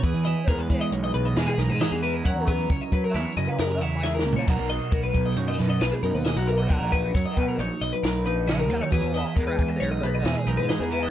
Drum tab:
CC |------------------------------|------------------------------|x-----------------------------|------------------------------|
HH |x--x--x--x--x--x--x--x--x--x--|x--x--x--x--x--x--x--x--------|x--x--x--x--x--x--x--x--x--x--|x--x--x--x--x--x--x--x--x--x--|
SD |------o-----------o--o--o-----|------------o-----o-----o-o---|---------------o--o-----o-----|------------------o-----o-----|
FT |------------------------------|----------------------------o-|------------------------------|------------------------------|
BD |o-----o--o--------------------|o--o--o--o--------------------|o-----o--o--------------------|o--o--o--o--------------------|

CC |------------------------------|
HH |x--x--x--x--x--x--x--x--x--x--|
SD |---o--------------o-----o-----|
FT |------------------------------|
BD |o-----o--o--------------------|